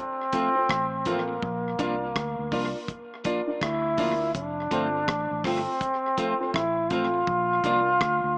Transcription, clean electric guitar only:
0.33 0.48 F3 medium
0.33 0.48 A3 medium
0.33 0.48 C4 medium
0.33 0.49 F4 medium
0.55 muted clean electric guitar stroke soft
1.06 1.21 F3 medium
1.06 1.21 A3 medium
1.06 1.21 C4 medium
1.06 1.22 F4 medium
1.28 muted clean electric guitar stroke soft
1.79 1.94 F3 medium
1.79 1.94 A#3 loud
1.79 1.95 D4 loud
1.79 1.95 F4 loud
2.52 2.67 F3 medium
2.52 2.67 A#3 medium
2.52 2.67 D4 medium
2.52 2.68 F4 medium
3.24 3.40 F3 medium
3.24 3.40 A#3 medium
3.24 3.40 D4 medium
3.24 3.41 F4 medium
3.98 4.13 F3 medium
3.98 4.13 A#3 loud
3.98 4.14 D4 medium
3.98 4.14 F4 loud
4.21 muted clean electric guitar stroke medium
4.71 4.86 F3 medium
4.71 4.87 A3 medium
4.71 4.87 C4 medium
4.71 4.87 F4 loud
5.45 5.60 F3 medium
5.45 5.60 A3 medium
5.45 5.60 C4 medium
5.45 5.61 F4 medium
6.17 6.33 F3 medium
6.17 6.33 A3 medium
6.17 6.33 C4 medium
6.17 6.34 F4 medium
6.91 7.06 F3 medium
6.91 7.07 A3 medium
6.91 7.07 C4 medium
6.91 7.07 F4 medium
7.14 muted clean electric guitar stroke soft
7.64 7.79 F3 medium
7.64 7.80 A#3 medium
7.64 7.80 D4 medium
7.64 7.80 F4 medium

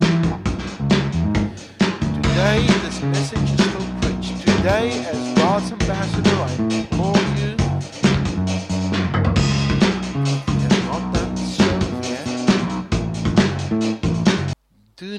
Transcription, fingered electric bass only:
0.00 0.25 E3 medium
0.24 0.33 B1 medium
0.46 0.65 B1 loud
0.80 1.07 C#2 medium
1.13 1.22 E2 medium
1.23 1.42 G#2 medium
2.02 2.21 D2 medium
2.24 2.69 C#2 loud
2.69 2.97 B1 medium
3.02 3.21 C#3 loud
3.35 3.54 C#2 medium
3.68 3.78 B1 medium
3.79 4.36 B1 medium
4.47 4.66 F#2 medium
4.80 4.99 B2 loud
5.13 5.48 B2 medium
5.47 5.66 B1 medium
5.80 6.25 A1 medium
6.25 6.53 F#1 medium
6.58 6.77 A2 loud
6.92 7.11 A1 medium
7.26 7.44 C#2 medium
7.58 7.77 F#1 loud
8.03 8.21 C#2 medium
8.36 8.55 F#2 medium
8.69 9.04 F#2 medium
9.03 9.21 F#1 medium
9.36 9.81 C#2 medium
9.81 10.09 B1 medium
10.15 10.33 C#3 loud
10.48 10.66 C#2 medium
10.81 10.90 B1 medium
10.92 11.48 B1 loud
11.58 11.77 F#2 medium
11.92 12.11 B2 medium
12.26 12.61 B2 medium
12.60 12.78 B1 medium
12.92 13.38 A1 loud
13.38 13.65 F#1 loud
13.71 13.89 A2 loud
14.03 14.22 A1 medium
14.37 14.53 F#1 loud

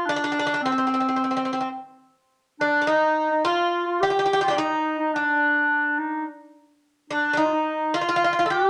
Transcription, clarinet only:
0.06 0.63 D4 medium
0.62 1.75 C4 medium
2.60 2.89 D4 medium
2.88 3.30 D#4 medium
3.31 3.47 D#4 medium
3.45 3.86 F4 medium
3.87 4.02 F4 medium
4.00 4.42 G4 medium
4.43 4.59 F4 medium
4.57 4.98 D#4 medium
4.99 5.12 D#4 medium
5.13 6.00 D4 medium
5.99 6.26 D#4 medium
7.10 7.41 D4 medium
7.39 7.47 D#4 medium
7.45 7.53 F4 medium
7.52 7.96 D#4 medium
7.95 8.53 F4 medium
8.51 8.70 G4 medium

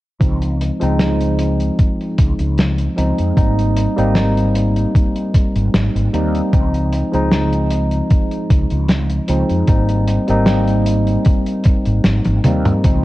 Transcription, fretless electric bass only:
0.21 0.69 C#2 medium
0.82 1.68 C#2 medium
2.19 2.32 C#2 medium
2.39 2.87 C#2 medium
2.98 3.11 C#2 medium
3.19 3.30 F2 medium
3.37 3.85 G#1 medium
3.98 4.84 G#1 medium
5.55 5.67 G#1 medium
5.74 5.87 G#1 medium
5.95 6.07 G#1 medium
6.13 6.39 D#2 medium
6.53 7.01 C#2 medium
7.13 8.00 C#2 medium
8.50 8.63 C#2 medium
8.71 9.18 C#2 medium
9.29 9.42 C#2 medium
9.50 9.62 F2 medium
9.68 10.17 G#1 medium
10.29 11.16 G#1 medium
11.87 11.98 G#1 medium
12.05 12.19 G#1 medium
12.26 12.38 G#1 medium
12.45 12.71 D#2 medium
12.84 13.04 C#2 medium

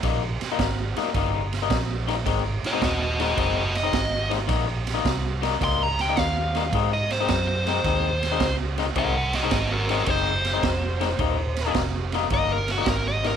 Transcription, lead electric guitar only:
2.66 2.83 F#4 medium
2.66 2.83 D#5 medium
2.84 3.01 F#4 medium
2.84 3.02 D#5 medium
3.02 3.19 F#4 medium
3.02 3.20 D#5 medium
3.21 3.38 F#4 medium
3.21 3.39 D#5 medium
3.40 3.56 F#4 medium
3.40 3.56 D#5 medium
3.57 3.74 F#4 medium
3.57 3.75 D#5 medium
3.77 4.30 D#5 medium
5.64 5.83 C6 medium
5.83 6.01 A#5 medium
6.01 6.19 G5 medium
6.19 6.90 F5 medium
6.93 7.10 D#5 medium
7.12 7.29 C5 medium
7.30 7.47 C5 medium
7.48 8.56 C5 medium
8.98 9.15 A#4 medium
8.98 9.15 F#5 medium
9.16 9.33 A#4 medium
9.16 9.34 F#5 medium
9.35 9.50 F#4 medium
9.35 9.51 D#5 medium
9.52 9.69 F#4 medium
9.52 9.70 D#5 medium
9.72 9.88 F#4 medium
9.72 9.90 A#4 medium
9.90 10.07 F#4 medium
9.90 10.09 A#4 medium
10.09 11.72 C5 medium
12.34 12.50 D#5 medium
12.52 12.69 A#4 medium
12.71 12.88 F#4 medium
12.90 13.06 A#4 medium
13.08 13.25 D#5 loud
13.27 13.37 A#4 medium

